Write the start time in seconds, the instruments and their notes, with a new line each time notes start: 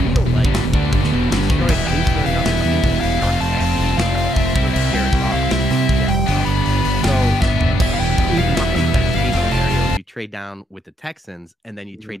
Already playing: pipe organ E3 B3 G4 B4
0.06 fingered electric bass E1, distorted electric guitar E2 B2
0.16 kick, open hi-hat
0.25 fingered electric bass E1, distorted electric guitar E2 B2
0.35 fingered electric bass E1, distorted electric guitar E2 B2
0.44 fingered electric bass G1, distorted electric guitar G2 D3 G3, kick
0.54 snare, open hi-hat
0.64 fingered electric bass E1, distorted electric guitar E2 B2
0.73 fingered electric bass D2, distorted electric guitar D3 A3 D4, kick
0.92 fingered electric bass G1, distorted electric guitar G2 D3, kick, open hi-hat
1.02 fingered electric bass D2, distorted electric guitar D3 A3, snare
1.11 fingered electric bass E1, distorted electric guitar E2 B2 E3
1.29 fingered electric bass G1, distorted electric guitar G2 D3 G3, snare, open hi-hat
1.42 snare
1.49 fingered electric bass D2, distorted electric guitar D3 A3, kick
1.59 fingered electric bass E1, distorted electric guitar E2 B2
1.69 fingered electric bass E1, distorted electric guitar E2 B2 E3 B3 E4, overdriven electric guitar G3, pipe organ E4 G4 B4 G5, lead electric guitar E5, kick, crash
1.75 distorted electric guitar B3 E4
1.84 fingered electric bass E1, distorted electric guitar B3 E4, lead electric guitar G5
1.88 distorted electric guitar B3 E4, open hi-hat
1.99 distorted electric guitar B3 E4
2.07 fingered electric bass E1, distorted electric guitar B3 E4, kick, open hi-hat
2.15 distorted electric guitar B3 E4
2.22 distorted electric guitar B3 E4
2.26 fingered electric bass E1, lead electric guitar F5, open hi-hat
2.31 distorted electric guitar B3 E4
2.37 distorted electric guitar B3 E4
2.44 fingered electric bass E1, distorted electric guitar E2 B2 E3 B3 E4, lead electric guitar E5, snare, open hi-hat
2.52 distorted electric guitar B3 E4
2.61 distorted electric guitar B3 E4, lead electric guitar E5, open hi-hat
2.65 fingered electric bass E2, distorted electric guitar B3 E4
2.76 distorted electric guitar B3 E4
2.84 fingered electric bass E1, distorted electric guitar B3 E4, kick, open hi-hat
2.91 distorted electric guitar B3 E4
2.98 distorted electric guitar B3 E4, lead electric guitar F5
3.03 fingered electric bass E1, distorted electric guitar B3 E4, open hi-hat
3.14 distorted electric guitar B3 E4
3.20 fingered electric bass F1, distorted electric guitar F2 C3 F3 C4 F4, overdriven electric guitar A3, pipe organ F4 A4 C5 A5, open hi-hat
3.27 distorted electric guitar C4 F4
3.36 distorted electric guitar C4 F4
3.41 fingered electric bass F1, distorted electric guitar C4, lead electric guitar A5, open hi-hat
3.45 distorted electric guitar F4
3.51 distorted electric guitar C4 F4
3.58 fingered electric bass F1, distorted electric guitar C4 F4, open hi-hat
3.66 distorted electric guitar C4 F4
3.75 fingered electric bass F1, distorted electric guitar C4 F4
3.80 distorted electric guitar C4, open hi-hat
3.84 distorted electric guitar F4
3.90 distorted electric guitar C4 F4
3.97 fingered electric bass F1, distorted electric guitar F2 C3 F3 C4 F4, lead electric guitar F5, snare, open hi-hat
4.05 distorted electric guitar C4 F4
4.14 distorted electric guitar C4 F4, lead electric guitar F5
4.18 distorted electric guitar C4, open hi-hat
4.24 distorted electric guitar F4
4.29 distorted electric guitar C4 F4
4.33 fingered electric bass F1, lead electric guitar E5, kick, open hi-hat
4.38 distorted electric guitar C4 F4
4.45 distorted electric guitar C4 F4
4.53 fingered electric bass C2, distorted electric guitar C3 G3 C4 E4, pipe organ E4 G4 G5, kick, open hi-hat
4.61 distorted electric guitar C4 E4
4.70 distorted electric guitar C4 E4
4.74 fingered electric bass C2, distorted electric guitar C4, lead electric guitar E5, crash
4.78 distorted electric guitar E4
4.84 distorted electric guitar C4 E4
4.93 fingered electric bass C2, distorted electric guitar C4 E4, lead electric guitar G5, open hi-hat
5.00 distorted electric guitar C4 E4
5.08 distorted electric guitar C4 E4
5.13 fingered electric bass C2, distorted electric guitar C4, kick, open hi-hat
5.17 distorted electric guitar E4
5.22 distorted electric guitar C4 E4
5.30 fingered electric bass C2, distorted electric guitar C3 G3 C4 E4, lead electric guitar F5, open hi-hat
5.38 distorted electric guitar C4 E4
5.46 distorted electric guitar C4 E4
5.51 fingered electric bass C2, distorted electric guitar C4, lead electric guitar E5, snare, open hi-hat
5.55 distorted electric guitar E4
5.61 distorted electric guitar C4 E4
5.70 fingered electric bass C3, distorted electric guitar C4 E4, lead electric guitar E5, snare, open hi-hat
5.77 distorted electric guitar C4 E4
5.84 distorted electric guitar C4 E4
5.89 fingered electric bass C2, distorted electric guitar C4, kick, open hi-hat
5.93 distorted electric guitar E4
6.01 distorted electric guitar C4 E4
6.08 fingered electric bass F1, lead electric guitar G5, open hi-hat
6.26 fingered electric bass G1, distorted electric guitar G2 D3 G3 B3 D4, pipe organ D4 B4, open hi-hat
6.35 distorted electric guitar B3 D4
6.42 distorted electric guitar B3 D4, lead electric guitar B5
6.46 fingered electric bass G1, distorted electric guitar B3, open hi-hat
6.51 distorted electric guitar D4
6.58 distorted electric guitar B3 D4
6.65 fingered electric bass G1, distorted electric guitar B3 D4, open hi-hat
6.72 distorted electric guitar B3 D4
6.79 distorted electric guitar B3 D4
6.85 fingered electric bass G1, distorted electric guitar B3 D4, open hi-hat
6.94 distorted electric guitar B3 D4
7.02 fingered electric bass G1, distorted electric guitar G2 D3 G3 B3 D4, lead electric guitar G5, snare, open hi-hat
7.10 distorted electric guitar B3 D4
7.18 distorted electric guitar B3 D4
7.22 distorted electric guitar B3, lead electric guitar G5, open hi-hat
7.26 distorted electric guitar D4
7.32 distorted electric guitar B3 D4
7.40 fingered electric bass G1, distorted electric guitar B3 D4, lead electric guitar E5, kick, snare
7.48 distorted electric guitar B3 D4
7.55 distorted electric guitar B3 D4
7.61 fingered electric bass F1, distorted electric guitar B3 D4, floor tom
7.71 distorted electric guitar B3 D4
7.79 fingered electric bass E1, distorted electric guitar E2 B2 E3 B3 E4, overdriven electric guitar G3, pipe organ E4 G4 B4, lead electric guitar E5, kick, crash
7.87 distorted electric guitar B3 E4
7.94 distorted electric guitar B3 E4, lead electric guitar F5
7.99 fingered electric bass E1, distorted electric guitar B3, lead electric guitar G5, open hi-hat
8.03 distorted electric guitar E4
8.10 distorted electric guitar B3 E4
8.16 fingered electric bass E1, distorted electric guitar B3 E4, kick, open hi-hat
8.25 distorted electric guitar B3 E4
8.33 distorted electric guitar B3 E4
8.37 fingered electric bass E1, distorted electric guitar B3, lead electric guitar F5, open hi-hat
8.41 distorted electric guitar E4
8.49 distorted electric guitar B3 E4
8.55 fingered electric bass E1, distorted electric guitar E2 B2 E3 B3 E4, lead electric guitar E5, snare, open hi-hat
8.63 distorted electric guitar B3 E4
8.71 distorted electric guitar B3 E4
8.76 fingered electric bass E2, distorted electric guitar B3 E4, lead electric guitar E5, snare, open hi-hat
8.86 distorted electric guitar B3 E4
8.94 fingered electric bass E1, distorted electric guitar B3 E4, kick, open hi-hat
9.02 distorted electric guitar B3 E4
9.09 distorted electric guitar B3 E4
9.13 fingered electric bass G1, distorted electric guitar B3, lead electric guitar F5, open hi-hat
9.18 distorted electric guitar E4
9.24 distorted electric guitar B3 E4
9.31 fingered electric bass F1, distorted electric guitar F2 C3 F3 C4 F4, overdriven electric guitar A3, pipe organ F4 A4 C5 A5, open hi-hat
9.40 distorted electric guitar C4 F4
9.49 fingered electric bass F1, distorted electric guitar C4 F4, lead electric guitar A5, open hi-hat
9.57 distorted electric guitar C4 F4
9.64 distorted electric guitar C4 F4
9.70 fingered electric bass F1, distorted electric guitar C4 F4, open hi-hat
9.80 distorted electric guitar C4 F4
9.88 fingered electric bass F1, distorted electric guitar C4 F4, open hi-hat